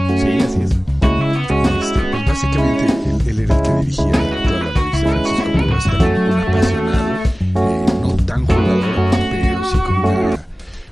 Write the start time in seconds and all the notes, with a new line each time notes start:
Already playing: F#2 C#4
0.09 A3 C#4 F#4, closed hi-hat
0.39 muted fingered electric bass stroke, snare, closed hi-hat, tambourine
0.56 F#2
0.71 kick, closed hi-hat
0.88 C#2
1.02 C#2 G#3 C#4 E4 F#4, kick, closed hi-hat
1.19 C#3 E4
1.33 B3, closed hi-hat
1.49 C#2 G#3 C#4 F#4
1.64 F#4, snare, closed hi-hat, tambourine
1.82 E4
1.96 B3, kick, closed hi-hat
2.14 C#4
2.26 C#4, kick, closed hi-hat
2.43 C#2
2.58 G#3 C#4 E4, closed hi-hat
2.88 muted fingered electric bass stroke, snare, closed hi-hat, tambourine
3.05 C#2
3.20 kick, closed hi-hat
3.37 G#1
3.50 C#2 G#3 C#4 E4, kick, closed hi-hat
3.69 C#3
3.82 closed hi-hat
3.98 C#2 G#3 C#4 E4
4.13 B4, snare, closed hi-hat, tambourine
4.32 F#4
4.44 E4, kick, closed hi-hat
4.62 B4
4.76 F#4, kick, closed hi-hat
4.93 C#2 E4
5.05 G#3 C#4 E4, closed hi-hat
5.09 B4
5.25 F#4
5.38 E4, muted fingered electric bass stroke, snare
5.54 C#2 B4, high tom
5.68 F#4, mid tom
5.85 G#1 E4, floor tom
6.00 F#2 A3 C#4 F#4, kick, closed hi-hat
6.17 F#3
6.31 closed hi-hat
6.47 F#2 A3 C#4 F#4
6.62 snare, closed hi-hat, tambourine
6.94 kick, closed hi-hat
7.25 kick, closed hi-hat
7.41 F#2
7.55 A3 C#4 F#4, closed hi-hat
7.87 muted fingered electric bass stroke, snare, closed hi-hat, tambourine
8.04 F#2
8.19 kick, closed hi-hat
8.35 C#2
8.49 F#2 A3 C#4 F#4 B4, kick, closed hi-hat
8.66 F#3
8.82 C#4 F#4, closed hi-hat
8.97 F#2 A3 C#4 F#4
9.12 F#4, snare, closed hi-hat, tambourine
9.43 kick, closed hi-hat
9.74 kick, closed hi-hat
9.90 F#2
10.04 A3 C#4 F#4, closed hi-hat